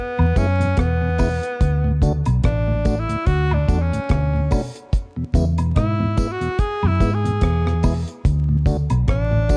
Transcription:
0.00 0.39 B3 loud
0.18 0.26 E2 medium
0.18 0.35 E2 medium
0.18 0.26 B2 medium
0.18 high woodblock medium
0.36 0.74 F#2 medium
0.36 0.46 G#3 medium
0.36 0.47 B3 medium
0.36 0.80 C#4 medium
0.36 0.47 E4 medium
0.36 kick loud
0.36 closed hi-hat medium
0.36 tambourine medium
0.60 0.68 E2 medium
0.60 0.68 B2 medium
0.60 closed hi-hat medium
0.77 1.39 E2 medium
0.77 0.96 B2 medium
0.77 2.03 B3 medium
0.77 kick loud
0.77 cross-stick loud
0.77 closed hi-hat medium
1.02 1.09 E2 medium
1.02 1.09 B2 medium
1.18 1.37 B2 medium
1.18 1.29 G#3 medium
1.18 1.29 B3 medium
1.18 1.29 E4 medium
1.18 kick medium
1.18 open hi-hat medium
1.18 tambourine medium
1.18 high woodblock medium
1.43 closed hi-hat soft
1.61 2.22 D2 loud
1.61 kick loud
1.61 closed hi-hat medium
1.84 1.92 D2 medium
1.84 1.92 A2 medium
2.02 2.20 C#3 medium
2.02 2.12 A3 medium
2.02 2.13 D4 medium
2.02 2.13 F#4 medium
2.02 kick medium
2.02 closed hi-hat medium
2.02 tambourine medium
2.25 2.43 B1 medium
2.25 2.40 B2 medium
2.25 closed hi-hat soft
2.25 high woodblock medium
2.44 3.05 A1 medium
2.44 2.62 B2 medium
2.44 3.01 D4 medium
2.44 kick loud
2.44 cross-stick loud
2.44 closed hi-hat medium
2.67 2.75 D2 medium
2.67 2.75 A2 medium
2.67 2.81 A2 medium
2.85 3.03 A2 medium
2.85 2.95 A3 medium
2.85 2.96 D4 medium
2.85 2.96 F#4 medium
2.85 kick medium
2.85 closed hi-hat medium
2.85 tambourine medium
2.99 3.28 E4 loud
3.09 3.17 D2 medium
3.09 3.17 A2 medium
3.09 closed hi-hat soft
3.26 3.65 D2 loud
3.26 3.55 F#4 loud
3.26 kick loud
3.26 closed hi-hat medium
3.51 3.58 D2 medium
3.51 3.58 A2 medium
3.51 3.83 D4 medium
3.51 high woodblock medium
3.68 3.90 E2 medium
3.68 3.78 A3 medium
3.68 3.79 D4 medium
3.68 3.79 F#4 medium
3.68 kick medium
3.68 closed hi-hat medium
3.68 tambourine medium
3.82 4.65 C#4 medium
3.92 4.00 D2 medium
3.92 4.00 A2 medium
3.92 closed hi-hat medium
4.09 4.48 D2 medium
4.09 4.28 B2 medium
4.09 kick loud
4.09 cross-stick loud
4.09 closed hi-hat medium
4.34 4.41 D2 medium
4.34 4.41 A2 medium
4.51 4.69 B2 medium
4.51 4.61 A3 medium
4.51 4.62 D4 medium
4.51 4.62 F#4 medium
4.51 kick loud
4.51 open hi-hat medium
4.51 tambourine medium
4.51 high woodblock medium
4.76 closed hi-hat soft
4.93 kick loud
4.93 closed hi-hat medium
5.16 5.24 E2 medium
5.16 5.24 B2 medium
5.34 5.72 E2 medium
5.34 5.53 C#3 medium
5.34 5.45 G#3 medium
5.34 5.45 B3 medium
5.34 5.45 E4 medium
5.34 kick medium
5.34 closed hi-hat medium
5.34 tambourine medium
5.58 5.72 B2 medium
5.58 closed hi-hat soft
5.58 high woodblock medium
5.76 6.14 G#2 medium
5.76 5.94 B2 medium
5.76 6.33 E4 medium
5.76 kick loud
5.76 cross-stick loud
5.76 closed hi-hat medium
6.00 6.07 E2 medium
6.00 6.13 G#2 medium
6.00 6.07 B2 medium
6.17 6.36 G#2 medium
6.17 6.28 G#3 medium
6.17 6.28 B3 medium
6.17 6.28 E4 medium
6.17 kick medium
6.17 closed hi-hat medium
6.17 tambourine medium
6.32 6.61 F#4 loud
6.41 6.49 E2 medium
6.41 6.49 B2 medium
6.41 closed hi-hat soft
6.59 6.88 G#4 loud
6.59 kick loud
6.59 closed hi-hat medium
6.82 6.90 E2 medium
6.82 6.99 F#2 medium
6.82 6.90 B2 medium
6.82 high woodblock medium
6.87 7.16 E4 medium
7.00 7.38 G#2 medium
7.00 7.11 G#3 medium
7.00 7.11 B3 medium
7.00 7.11 E4 medium
7.00 kick medium
7.00 closed hi-hat medium
7.00 tambourine medium
7.14 7.97 G#4 medium
7.24 7.32 E2 medium
7.24 7.32 B2 medium
7.24 closed hi-hat medium
7.41 8.04 E2 medium
7.41 7.60 B2 medium
7.41 kick loud
7.41 cross-stick loud
7.41 closed hi-hat medium
7.66 7.74 E2 medium
7.66 7.74 B2 medium
7.66 cross-stick medium
7.83 8.02 B2 medium
7.83 7.94 G#3 medium
7.83 7.94 B3 medium
7.83 7.94 E4 medium
7.83 kick loud
7.83 open hi-hat medium
7.83 tambourine medium
7.83 high woodblock medium
8.08 closed hi-hat medium
8.25 8.87 D2 loud
8.25 kick loud
8.25 closed hi-hat medium
8.49 8.57 D2 medium
8.49 8.57 A2 medium
8.66 8.85 C#3 medium
8.66 8.77 A3 medium
8.66 8.77 D4 medium
8.66 8.77 F#4 medium
8.66 kick medium
8.66 closed hi-hat medium
8.66 tambourine medium
8.90 9.07 B1 medium
8.90 9.04 B2 medium
8.90 closed hi-hat medium
8.90 high woodblock medium
9.08 9.56 A1 medium
9.08 9.26 B2 medium
9.08 9.56 D4 medium
9.08 kick loud
9.08 cross-stick loud
9.08 closed hi-hat medium
9.31 9.40 D2 medium
9.31 9.45 A2 medium
9.31 9.40 A2 medium
9.49 9.56 A2 medium
9.49 9.56 A3 medium
9.49 9.56 D4 medium
9.49 9.56 F#4 medium
9.49 kick loud
9.49 closed hi-hat medium
9.49 tambourine medium

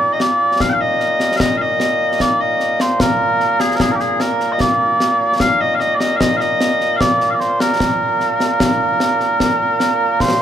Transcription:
0.00 10.41 A#2 medium
0.00 10.41 A#3 medium
0.00 0.13 D5 loud
0.13 0.21 D#5 medium
0.20 0.61 D5 medium
0.20 snare medium
0.60 0.69 F5 medium
0.60 concert bass drum medium
0.60 snare medium
0.69 0.81 F5 medium
0.69 0.73 G5 medium
0.81 1.36 D#5 medium
1.00 snare soft
1.20 snare medium
1.36 1.57 D#5 medium
1.36 1.40 F5 medium
1.36 concert bass drum medium
1.36 snare loud
1.57 1.61 F5 medium
1.61 2.21 D#5 medium
1.80 snare medium
2.20 2.41 D5 medium
2.20 concert bass drum soft
2.20 snare medium
2.41 2.81 D#5 medium
2.60 snare soft
2.80 3.01 C5 medium
2.80 snare medium
3.00 3.60 A#4 medium
3.00 concert bass drum medium
3.00 snare medium
3.40 snare soft
3.60 3.75 G#4 loud
3.60 snare medium
3.75 3.80 A#4 medium
3.80 3.92 G#4 medium
3.80 concert bass drum medium
3.80 snare loud
3.92 4.00 G4 soft
3.92 3.95 A#4 soft
4.00 4.20 G#4 medium
4.00 snare soft
4.20 4.52 A#4 medium
4.20 snare medium
4.40 snare soft
4.52 4.61 D#5 medium
4.60 5.40 D5 medium
4.60 concert bass drum medium
4.60 snare medium
5.00 snare medium
5.40 5.61 F5 loud
5.40 concert bass drum medium
5.40 snare medium
5.61 5.75 D#5 medium
5.75 5.80 F5 medium
5.80 5.95 D#5 loud
5.80 snare soft
5.95 5.99 D5 medium
5.99 6.16 D#5 medium
5.99 snare medium
6.16 6.37 D#5 medium
6.16 6.20 F5 medium
6.21 concert bass drum medium
6.21 snare medium
6.37 6.96 D#5 medium
6.37 6.40 F5 medium
6.41 snare soft
6.61 snare medium
6.81 snare soft
6.96 7.00 F5 medium
7.00 7.30 D5 medium
7.00 concert bass drum soft
7.00 snare medium
7.21 snare soft
7.30 7.34 F5 medium
7.34 7.40 D5 medium
7.40 7.60 C5 medium
7.40 snare soft
7.60 10.21 A#4 medium
7.60 snare medium
7.80 concert bass drum medium
7.80 snare medium
8.20 snare soft
8.40 snare medium
8.60 concert bass drum medium
8.60 snare loud
9.00 snare medium
9.20 snare soft
9.40 concert bass drum soft
9.40 snare medium
9.80 snare medium
10.20 10.41 C5 medium
10.20 concert bass drum medium
10.20 snare medium

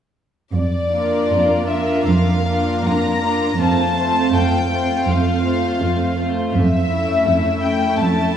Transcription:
0.54 1.19 F2 soft
0.54 1.65 D5 soft
0.92 1.67 A#3 soft
0.92 1.67 D4 soft
0.92 1.67 F4 soft
0.92 1.68 A#4 soft
1.30 1.95 F2 soft
1.68 2.45 A#3 soft
1.68 2.45 D4 soft
1.68 2.44 F4 soft
1.68 2.45 A#4 soft
1.68 2.06 E5 soft
2.06 2.74 F2 soft
2.06 2.84 F5 soft
2.46 3.22 A#3 soft
2.46 3.21 D4 soft
2.46 3.22 F4 soft
2.46 3.22 A#4 soft
2.85 3.48 F2 soft
2.85 3.60 A#5 soft
3.23 3.59 A#3 soft
3.23 3.59 D4 soft
3.23 3.59 F4 soft
3.23 3.59 A#4 soft
3.58 4.21 F2 soft
3.58 3.95 A3 soft
3.58 3.95 C4 soft
3.58 3.94 F4 soft
3.58 3.94 C5 soft
3.58 4.32 A5 soft
3.95 4.69 A3 soft
3.95 4.69 C4 soft
3.95 4.68 F4 soft
3.95 4.68 C5 soft
4.32 4.95 F2 soft
4.32 5.08 G5 soft
4.70 5.42 A3 soft
4.70 5.43 C4 soft
4.70 5.42 F4 soft
4.70 5.42 C5 soft
5.07 5.69 F2 soft
5.07 6.18 F5 soft
5.43 6.16 A3 soft
5.43 6.16 C4 soft
5.43 6.15 F4 soft
5.43 6.16 C5 soft
5.80 6.42 F2 soft
6.17 6.54 A3 soft
6.17 6.54 C4 soft
6.17 6.53 F4 soft
6.17 6.53 C5 soft
6.54 7.15 F2 soft
6.54 7.59 E5 soft
6.89 7.62 A3 soft
6.89 7.62 C#4 soft
6.89 7.60 E4 soft
6.89 7.61 E5 soft
7.27 7.88 F2 soft
7.62 8.35 A3 soft
7.62 8.36 C#4 soft
7.62 8.34 E4 soft
7.62 8.34 E5 soft
7.62 7.99 G5 soft
7.99 8.37 F2 soft
7.99 8.37 A5 soft

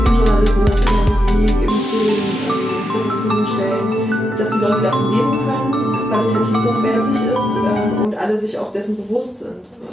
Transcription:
0.00 1.65 G4 medium
0.06 0.64 E1 loud
0.06 1.67 E3 medium
0.06 1.67 B3 medium
0.06 1.66 D4 medium
0.06 1.67 A4 medium
0.06 0.66 F#5 loud
0.06 1.67 F#5 medium
0.06 0.83 D6 loud
0.06 closed hi-hat medium
0.26 1.47 D4 medium
0.26 closed hi-hat medium
0.46 1.06 G4 medium
0.46 closed hi-hat medium
0.67 1.06 E1 loud
0.67 1.26 F#5 medium
0.67 kick medium
0.67 closed hi-hat medium
0.72 closed hi-hat medium
0.77 closed hi-hat medium
0.82 closed hi-hat medium
0.87 1.25 B5 medium
0.87 clap loud
0.87 closed hi-hat medium
1.07 1.66 E1 loud
1.07 1.68 G4 medium
1.07 kick medium
1.07 closed hi-hat medium
1.27 1.68 F#5 medium
1.27 closed hi-hat medium
1.48 1.68 D4 medium
1.48 closed hi-hat medium
1.68 3.29 A2 medium
1.68 6.51 A3 medium
1.68 2.90 C4 medium
1.68 3.29 C4 medium
1.68 3.29 G4 medium
1.68 6.51 A4 medium
1.68 2.45 C6 loud
1.68 downlifter medium
1.88 2.49 A4 medium
2.09 2.68 A5 medium
2.50 3.31 A4 medium
2.50 2.88 D6 medium
2.69 3.30 A5 medium
2.90 3.09 C6 medium
3.10 3.29 E6 medium
3.30 4.91 B2 medium
3.30 4.91 D4 medium
3.30 4.91 F#4 medium
3.30 3.91 A5 loud
3.30 4.07 D6 loud
3.51 4.71 B3 medium
3.71 4.31 A4 medium
3.92 4.51 A5 medium
4.12 4.50 F#6 medium
4.32 4.93 A4 medium
4.52 4.93 A5 medium
4.52 4.71 E6 medium
4.72 4.92 B3 medium
4.72 4.91 D6 medium
4.92 6.53 A2 medium
4.92 6.14 C4 medium
4.92 6.53 C4 medium
4.92 6.53 G4 medium
4.92 5.70 C6 loud
5.13 5.72 A4 medium
5.33 5.92 A5 loud
5.73 6.55 A4 loud
5.73 6.11 D6 medium
5.94 6.54 A5 medium
6.14 6.33 C6 medium
6.35 6.54 E6 medium
6.54 8.05 E2 medium
6.54 8.05 B2 medium
6.54 8.05 A3 medium
6.54 8.05 D4 medium
6.54 8.05 G4 medium
6.54 7.15 F#5 loud
6.54 8.05 F#5 medium
6.54 7.32 D6 medium
6.74 7.96 D4 medium
6.95 7.55 G4 medium
7.16 7.75 F#5 medium
7.36 7.74 B5 medium
7.56 8.05 G4 medium
7.76 8.05 F#5 medium
7.97 8.05 D4 medium

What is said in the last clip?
im Journalismus, in der Musik, im Film ähm, zur Verfügung stellen, dass die Leute davon leben können, es qualitativ hochwertig ist äh, und alle sich auch dessen bewusst sind.